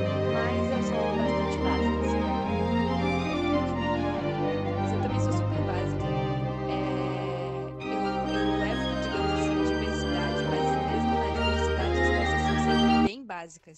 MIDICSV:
0, 0, Header, 1, 6, 480
1, 0, Start_track
1, 0, Key_signature, -3, "minor"
1, 0, Tempo, 437956
1, 777, Time_signature, 4, 2, 24, 8
1, 5584, Tempo, 454201
1, 8464, Tempo, 442152
1, 14164, End_track
2, 0, Start_track
2, 0, Title_t, "Violin section"
2, 0, Program_c, 0, 48
2, 58, Note_on_c, 0, 74, 76
2, 146, Note_off_c, 0, 74, 0
2, 300, Note_on_c, 0, 75, 90
2, 534, Note_off_c, 0, 75, 0
2, 538, Note_on_c, 0, 77, 76
2, 626, Note_off_c, 0, 77, 0
2, 776, Note_on_c, 0, 79, 94
2, 864, Note_off_c, 0, 79, 0
2, 1019, Note_on_c, 0, 80, 92
2, 1251, Note_off_c, 0, 80, 0
2, 1251, Note_on_c, 0, 82, 93
2, 1372, Note_off_c, 0, 82, 0
2, 1377, Note_on_c, 0, 84, 87
2, 1614, Note_off_c, 0, 84, 0
2, 1617, Note_on_c, 0, 86, 89
2, 1730, Note_on_c, 0, 84, 98
2, 1733, Note_off_c, 0, 86, 0
2, 1963, Note_off_c, 0, 84, 0
2, 1972, Note_on_c, 0, 82, 90
2, 2208, Note_off_c, 0, 82, 0
2, 2210, Note_on_c, 0, 80, 92
2, 2445, Note_off_c, 0, 80, 0
2, 2456, Note_on_c, 0, 79, 85
2, 2693, Note_off_c, 0, 79, 0
2, 2701, Note_on_c, 0, 80, 95
2, 2935, Note_off_c, 0, 80, 0
2, 2936, Note_on_c, 0, 82, 90
2, 3167, Note_off_c, 0, 82, 0
2, 3172, Note_on_c, 0, 84, 97
2, 3290, Note_off_c, 0, 84, 0
2, 3303, Note_on_c, 0, 86, 88
2, 3529, Note_on_c, 0, 87, 88
2, 3530, Note_off_c, 0, 86, 0
2, 3640, Note_on_c, 0, 86, 97
2, 3648, Note_off_c, 0, 87, 0
2, 3871, Note_on_c, 0, 84, 86
2, 3884, Note_off_c, 0, 86, 0
2, 3958, Note_off_c, 0, 84, 0
2, 4119, Note_on_c, 0, 82, 91
2, 4353, Note_on_c, 0, 80, 81
2, 4360, Note_off_c, 0, 82, 0
2, 4595, Note_on_c, 0, 74, 81
2, 4599, Note_off_c, 0, 80, 0
2, 4847, Note_off_c, 0, 74, 0
2, 4857, Note_on_c, 0, 75, 79
2, 5094, Note_off_c, 0, 75, 0
2, 5101, Note_on_c, 0, 77, 84
2, 5148, Note_off_c, 0, 77, 0
2, 5227, Note_on_c, 0, 79, 70
2, 5460, Note_off_c, 0, 79, 0
2, 5466, Note_on_c, 0, 80, 69
2, 5513, Note_off_c, 0, 80, 0
2, 5576, Note_on_c, 0, 79, 81
2, 5661, Note_off_c, 0, 79, 0
2, 5814, Note_on_c, 0, 77, 69
2, 5898, Note_off_c, 0, 77, 0
2, 6050, Note_on_c, 0, 75, 69
2, 6134, Note_off_c, 0, 75, 0
2, 6290, Note_on_c, 0, 74, 66
2, 6374, Note_off_c, 0, 74, 0
2, 6531, Note_on_c, 0, 74, 79
2, 7006, Note_off_c, 0, 74, 0
2, 7017, Note_on_c, 0, 72, 62
2, 8225, Note_off_c, 0, 72, 0
2, 8448, Note_on_c, 0, 87, 81
2, 8534, Note_off_c, 0, 87, 0
2, 8703, Note_on_c, 0, 89, 84
2, 8790, Note_off_c, 0, 89, 0
2, 8939, Note_on_c, 0, 91, 89
2, 9060, Note_off_c, 0, 91, 0
2, 9069, Note_on_c, 0, 92, 84
2, 9307, Note_off_c, 0, 92, 0
2, 9308, Note_on_c, 0, 94, 87
2, 9355, Note_off_c, 0, 94, 0
2, 9413, Note_on_c, 0, 92, 98
2, 9655, Note_off_c, 0, 92, 0
2, 9659, Note_on_c, 0, 91, 82
2, 9897, Note_on_c, 0, 89, 91
2, 9899, Note_off_c, 0, 91, 0
2, 10140, Note_on_c, 0, 87, 85
2, 10145, Note_off_c, 0, 89, 0
2, 10388, Note_off_c, 0, 87, 0
2, 10390, Note_on_c, 0, 91, 99
2, 12042, Note_off_c, 0, 91, 0
2, 12303, Note_on_c, 0, 89, 107
2, 12533, Note_off_c, 0, 89, 0
2, 12545, Note_on_c, 0, 91, 93
2, 12789, Note_off_c, 0, 91, 0
2, 12793, Note_on_c, 0, 92, 107
2, 12840, Note_off_c, 0, 92, 0
2, 12924, Note_on_c, 0, 94, 101
2, 13152, Note_off_c, 0, 94, 0
2, 13165, Note_on_c, 0, 96, 98
2, 13260, Note_on_c, 0, 94, 108
2, 13277, Note_off_c, 0, 96, 0
2, 13503, Note_off_c, 0, 94, 0
2, 13511, Note_on_c, 0, 92, 103
2, 13598, Note_off_c, 0, 92, 0
2, 13744, Note_on_c, 0, 91, 114
2, 13972, Note_on_c, 0, 89, 105
2, 13980, Note_off_c, 0, 91, 0
2, 14059, Note_off_c, 0, 89, 0
2, 14164, End_track
3, 0, Start_track
3, 0, Title_t, "Violin section"
3, 0, Program_c, 1, 48
3, 0, Note_on_c, 1, 72, 64
3, 0, Note_on_c, 1, 75, 61
3, 771, Note_off_c, 1, 75, 0
3, 784, Note_on_c, 1, 75, 63
3, 1247, Note_off_c, 1, 75, 0
3, 1256, Note_off_c, 1, 72, 0
3, 1259, Note_on_c, 1, 74, 61
3, 1261, Note_on_c, 1, 70, 67
3, 1732, Note_on_c, 1, 72, 61
3, 1733, Note_off_c, 1, 74, 0
3, 2196, Note_off_c, 1, 72, 0
3, 2209, Note_on_c, 1, 72, 65
3, 2681, Note_off_c, 1, 72, 0
3, 2693, Note_on_c, 1, 77, 62
3, 3135, Note_off_c, 1, 70, 0
3, 3153, Note_off_c, 1, 77, 0
3, 3166, Note_on_c, 1, 77, 57
3, 3169, Note_on_c, 1, 68, 60
3, 3636, Note_off_c, 1, 77, 0
3, 3644, Note_on_c, 1, 74, 59
3, 3645, Note_on_c, 1, 67, 58
3, 3647, Note_off_c, 1, 68, 0
3, 4117, Note_off_c, 1, 74, 0
3, 4126, Note_on_c, 1, 65, 60
3, 4127, Note_off_c, 1, 67, 0
3, 4130, Note_on_c, 1, 74, 60
3, 4602, Note_off_c, 1, 65, 0
3, 4604, Note_off_c, 1, 74, 0
3, 4613, Note_on_c, 1, 71, 58
3, 4616, Note_on_c, 1, 67, 58
3, 5064, Note_off_c, 1, 71, 0
3, 5066, Note_off_c, 1, 67, 0
3, 5104, Note_on_c, 1, 71, 56
3, 5106, Note_on_c, 1, 67, 58
3, 5576, Note_off_c, 1, 71, 0
3, 5577, Note_off_c, 1, 67, 0
3, 5587, Note_on_c, 1, 63, 49
3, 5587, Note_on_c, 1, 72, 54
3, 5671, Note_off_c, 1, 63, 0
3, 5822, Note_on_c, 1, 65, 46
3, 5907, Note_off_c, 1, 65, 0
3, 6055, Note_off_c, 1, 72, 0
3, 6055, Note_on_c, 1, 67, 56
3, 6055, Note_on_c, 1, 71, 57
3, 6523, Note_off_c, 1, 67, 0
3, 6532, Note_off_c, 1, 71, 0
3, 6534, Note_on_c, 1, 67, 54
3, 6534, Note_on_c, 1, 72, 51
3, 7008, Note_off_c, 1, 67, 0
3, 7008, Note_off_c, 1, 72, 0
3, 7020, Note_on_c, 1, 67, 55
3, 7022, Note_on_c, 1, 72, 51
3, 8226, Note_off_c, 1, 67, 0
3, 8227, Note_off_c, 1, 72, 0
3, 8461, Note_on_c, 1, 67, 61
3, 8461, Note_on_c, 1, 79, 57
3, 8911, Note_off_c, 1, 67, 0
3, 8911, Note_off_c, 1, 79, 0
3, 8939, Note_on_c, 1, 75, 63
3, 8940, Note_on_c, 1, 67, 60
3, 9413, Note_off_c, 1, 67, 0
3, 9424, Note_on_c, 1, 65, 58
3, 9898, Note_on_c, 1, 67, 67
3, 9907, Note_off_c, 1, 65, 0
3, 10388, Note_off_c, 1, 67, 0
3, 10390, Note_off_c, 1, 75, 0
3, 10391, Note_on_c, 1, 71, 60
3, 10396, Note_off_c, 1, 71, 0
3, 10396, Note_on_c, 1, 71, 66
3, 10862, Note_off_c, 1, 71, 0
3, 10875, Note_on_c, 1, 71, 66
3, 10878, Note_on_c, 1, 74, 62
3, 11345, Note_off_c, 1, 71, 0
3, 11347, Note_off_c, 1, 74, 0
3, 11348, Note_on_c, 1, 70, 70
3, 11354, Note_on_c, 1, 79, 63
3, 11584, Note_on_c, 1, 68, 69
3, 11593, Note_off_c, 1, 70, 0
3, 11805, Note_off_c, 1, 79, 0
3, 11817, Note_on_c, 1, 67, 79
3, 11818, Note_on_c, 1, 79, 74
3, 11831, Note_off_c, 1, 68, 0
3, 12065, Note_on_c, 1, 70, 72
3, 12067, Note_off_c, 1, 67, 0
3, 12299, Note_off_c, 1, 79, 0
3, 12306, Note_on_c, 1, 75, 68
3, 12785, Note_on_c, 1, 68, 74
3, 12789, Note_off_c, 1, 70, 0
3, 12789, Note_off_c, 1, 75, 0
3, 12793, Note_on_c, 1, 77, 72
3, 13255, Note_on_c, 1, 67, 75
3, 13255, Note_on_c, 1, 79, 77
3, 13256, Note_off_c, 1, 68, 0
3, 13270, Note_off_c, 1, 77, 0
3, 13728, Note_off_c, 1, 67, 0
3, 13741, Note_on_c, 1, 67, 78
3, 14164, Note_off_c, 1, 67, 0
3, 14164, Note_off_c, 1, 79, 0
3, 14164, End_track
4, 0, Start_track
4, 0, Title_t, "Viola section"
4, 0, Program_c, 2, 48
4, 0, Note_on_c, 2, 60, 65
4, 0, Note_on_c, 2, 67, 67
4, 301, Note_off_c, 2, 60, 0
4, 305, Note_on_c, 2, 58, 63
4, 762, Note_off_c, 2, 58, 0
4, 763, Note_off_c, 2, 67, 0
4, 776, Note_on_c, 2, 58, 56
4, 776, Note_on_c, 2, 67, 61
4, 1243, Note_off_c, 2, 58, 0
4, 1251, Note_on_c, 2, 55, 58
4, 1711, Note_off_c, 2, 67, 0
4, 1719, Note_off_c, 2, 55, 0
4, 1733, Note_on_c, 2, 55, 67
4, 1735, Note_on_c, 2, 63, 63
4, 2194, Note_off_c, 2, 63, 0
4, 2198, Note_off_c, 2, 55, 0
4, 2205, Note_on_c, 2, 60, 60
4, 2207, Note_on_c, 2, 63, 61
4, 2680, Note_off_c, 2, 60, 0
4, 2680, Note_off_c, 2, 63, 0
4, 2692, Note_on_c, 2, 68, 52
4, 2693, Note_on_c, 2, 60, 59
4, 3161, Note_off_c, 2, 68, 0
4, 3172, Note_on_c, 2, 67, 60
4, 3630, Note_off_c, 2, 60, 0
4, 3641, Note_on_c, 2, 62, 62
4, 3643, Note_on_c, 2, 65, 64
4, 3649, Note_off_c, 2, 67, 0
4, 4111, Note_off_c, 2, 65, 0
4, 4112, Note_off_c, 2, 62, 0
4, 4124, Note_on_c, 2, 65, 60
4, 4125, Note_on_c, 2, 62, 57
4, 4594, Note_off_c, 2, 62, 0
4, 4597, Note_off_c, 2, 65, 0
4, 4607, Note_on_c, 2, 62, 56
4, 4610, Note_on_c, 2, 65, 53
4, 5061, Note_off_c, 2, 62, 0
4, 5063, Note_off_c, 2, 65, 0
4, 5093, Note_on_c, 2, 62, 59
4, 5098, Note_on_c, 2, 65, 58
4, 5571, Note_off_c, 2, 62, 0
4, 5573, Note_off_c, 2, 65, 0
4, 5584, Note_on_c, 2, 63, 59
4, 5587, Note_on_c, 2, 60, 57
4, 6044, Note_off_c, 2, 63, 0
4, 6050, Note_on_c, 2, 65, 50
4, 6053, Note_on_c, 2, 62, 54
4, 6055, Note_off_c, 2, 60, 0
4, 6530, Note_off_c, 2, 65, 0
4, 6531, Note_off_c, 2, 62, 0
4, 6532, Note_on_c, 2, 67, 49
4, 6533, Note_on_c, 2, 63, 46
4, 7007, Note_off_c, 2, 63, 0
4, 7008, Note_off_c, 2, 67, 0
4, 7020, Note_on_c, 2, 63, 56
4, 7020, Note_on_c, 2, 67, 53
4, 8226, Note_off_c, 2, 63, 0
4, 8226, Note_off_c, 2, 67, 0
4, 8465, Note_on_c, 2, 63, 55
4, 8466, Note_on_c, 2, 60, 54
4, 8913, Note_off_c, 2, 63, 0
4, 8914, Note_off_c, 2, 60, 0
4, 8938, Note_on_c, 2, 63, 59
4, 8939, Note_on_c, 2, 60, 62
4, 9404, Note_off_c, 2, 63, 0
4, 9405, Note_off_c, 2, 60, 0
4, 9417, Note_on_c, 2, 63, 67
4, 9418, Note_on_c, 2, 60, 63
4, 9894, Note_off_c, 2, 60, 0
4, 9903, Note_on_c, 2, 67, 63
4, 10382, Note_off_c, 2, 67, 0
4, 10395, Note_on_c, 2, 67, 62
4, 10842, Note_off_c, 2, 63, 0
4, 10869, Note_on_c, 2, 62, 64
4, 11342, Note_off_c, 2, 62, 0
4, 11350, Note_on_c, 2, 60, 67
4, 11809, Note_off_c, 2, 67, 0
4, 11834, Note_off_c, 2, 60, 0
4, 11836, Note_on_c, 2, 63, 68
4, 11838, Note_on_c, 2, 58, 68
4, 12295, Note_off_c, 2, 58, 0
4, 12308, Note_on_c, 2, 58, 61
4, 12310, Note_on_c, 2, 67, 63
4, 12317, Note_off_c, 2, 63, 0
4, 12781, Note_off_c, 2, 58, 0
4, 12781, Note_off_c, 2, 67, 0
4, 12788, Note_on_c, 2, 60, 70
4, 12789, Note_on_c, 2, 65, 70
4, 13258, Note_off_c, 2, 65, 0
4, 13258, Note_on_c, 2, 63, 74
4, 13261, Note_on_c, 2, 58, 85
4, 13268, Note_off_c, 2, 60, 0
4, 13732, Note_off_c, 2, 63, 0
4, 13745, Note_on_c, 2, 63, 76
4, 14164, Note_off_c, 2, 58, 0
4, 14164, Note_off_c, 2, 63, 0
4, 14164, End_track
5, 0, Start_track
5, 0, Title_t, "Cello section"
5, 0, Program_c, 3, 48
5, 67, Note_on_c, 3, 50, 65
5, 299, Note_off_c, 3, 50, 0
5, 306, Note_on_c, 3, 51, 74
5, 541, Note_on_c, 3, 53, 69
5, 542, Note_off_c, 3, 51, 0
5, 776, Note_on_c, 3, 55, 78
5, 778, Note_off_c, 3, 53, 0
5, 1009, Note_off_c, 3, 55, 0
5, 1021, Note_on_c, 3, 56, 71
5, 1253, Note_on_c, 3, 58, 77
5, 1256, Note_off_c, 3, 56, 0
5, 1370, Note_off_c, 3, 58, 0
5, 1371, Note_on_c, 3, 60, 72
5, 1611, Note_off_c, 3, 60, 0
5, 1612, Note_on_c, 3, 62, 74
5, 1659, Note_off_c, 3, 62, 0
5, 1737, Note_on_c, 3, 60, 84
5, 1966, Note_off_c, 3, 60, 0
5, 1968, Note_on_c, 3, 58, 73
5, 2206, Note_off_c, 3, 58, 0
5, 2207, Note_on_c, 3, 56, 78
5, 2443, Note_off_c, 3, 56, 0
5, 2446, Note_on_c, 3, 55, 72
5, 2688, Note_off_c, 3, 55, 0
5, 2689, Note_on_c, 3, 56, 76
5, 2929, Note_off_c, 3, 56, 0
5, 2929, Note_on_c, 3, 58, 74
5, 3164, Note_off_c, 3, 58, 0
5, 3165, Note_on_c, 3, 60, 78
5, 3286, Note_off_c, 3, 60, 0
5, 3286, Note_on_c, 3, 62, 73
5, 3373, Note_off_c, 3, 62, 0
5, 3531, Note_on_c, 3, 63, 70
5, 3645, Note_on_c, 3, 62, 83
5, 3647, Note_off_c, 3, 63, 0
5, 3884, Note_on_c, 3, 60, 69
5, 3886, Note_off_c, 3, 62, 0
5, 4126, Note_off_c, 3, 60, 0
5, 4128, Note_on_c, 3, 58, 73
5, 4367, Note_on_c, 3, 56, 69
5, 4370, Note_off_c, 3, 58, 0
5, 4605, Note_on_c, 3, 50, 66
5, 4612, Note_off_c, 3, 56, 0
5, 4847, Note_off_c, 3, 50, 0
5, 4853, Note_on_c, 3, 51, 63
5, 5091, Note_on_c, 3, 53, 68
5, 5096, Note_off_c, 3, 51, 0
5, 5211, Note_on_c, 3, 55, 66
5, 5215, Note_off_c, 3, 53, 0
5, 5457, Note_off_c, 3, 55, 0
5, 5458, Note_on_c, 3, 56, 61
5, 5507, Note_off_c, 3, 56, 0
5, 5582, Note_on_c, 3, 55, 65
5, 5666, Note_off_c, 3, 55, 0
5, 5814, Note_on_c, 3, 53, 59
5, 5899, Note_off_c, 3, 53, 0
5, 6048, Note_on_c, 3, 51, 59
5, 6132, Note_off_c, 3, 51, 0
5, 6290, Note_on_c, 3, 50, 56
5, 6522, Note_off_c, 3, 50, 0
5, 6535, Note_on_c, 3, 50, 59
5, 7008, Note_off_c, 3, 50, 0
5, 7020, Note_on_c, 3, 48, 49
5, 8227, Note_off_c, 3, 48, 0
5, 8462, Note_on_c, 3, 67, 66
5, 8912, Note_off_c, 3, 67, 0
5, 8945, Note_on_c, 3, 63, 72
5, 9888, Note_off_c, 3, 63, 0
5, 9909, Note_on_c, 3, 68, 77
5, 10384, Note_off_c, 3, 68, 0
5, 10393, Note_on_c, 3, 67, 64
5, 10872, Note_on_c, 3, 65, 69
5, 10875, Note_off_c, 3, 67, 0
5, 11344, Note_off_c, 3, 65, 0
5, 11349, Note_on_c, 3, 63, 66
5, 11824, Note_off_c, 3, 63, 0
5, 11827, Note_on_c, 3, 67, 73
5, 12310, Note_on_c, 3, 70, 80
5, 12313, Note_off_c, 3, 67, 0
5, 12789, Note_on_c, 3, 68, 78
5, 12791, Note_off_c, 3, 70, 0
5, 13261, Note_on_c, 3, 67, 85
5, 13268, Note_off_c, 3, 68, 0
5, 14164, Note_off_c, 3, 67, 0
5, 14164, End_track
6, 0, Start_track
6, 0, Title_t, "Double bass section"
6, 0, Program_c, 4, 48
6, 0, Note_on_c, 4, 43, 62
6, 301, Note_off_c, 4, 43, 0
6, 306, Note_on_c, 4, 41, 60
6, 780, Note_off_c, 4, 41, 0
6, 780, Note_on_c, 4, 39, 69
6, 1713, Note_off_c, 4, 39, 0
6, 1728, Note_on_c, 4, 39, 64
6, 2669, Note_off_c, 4, 39, 0
6, 2691, Note_on_c, 4, 29, 71
6, 3629, Note_off_c, 4, 29, 0
6, 3646, Note_on_c, 4, 29, 61
6, 4593, Note_off_c, 4, 29, 0
6, 4607, Note_on_c, 4, 31, 65
6, 5536, Note_off_c, 4, 31, 0
6, 5582, Note_on_c, 4, 32, 58
6, 6052, Note_off_c, 4, 32, 0
6, 6054, Note_on_c, 4, 31, 53
6, 6532, Note_off_c, 4, 31, 0
6, 6533, Note_on_c, 4, 36, 54
6, 8250, Note_off_c, 4, 36, 0
6, 8460, Note_on_c, 4, 36, 65
6, 9863, Note_off_c, 4, 36, 0
6, 9907, Note_on_c, 4, 39, 62
6, 10392, Note_on_c, 4, 38, 72
6, 10393, Note_off_c, 4, 39, 0
6, 11348, Note_on_c, 4, 39, 72
6, 11354, Note_off_c, 4, 38, 0
6, 12299, Note_off_c, 4, 39, 0
6, 12312, Note_on_c, 4, 39, 81
6, 14164, Note_off_c, 4, 39, 0
6, 14164, End_track
0, 0, End_of_file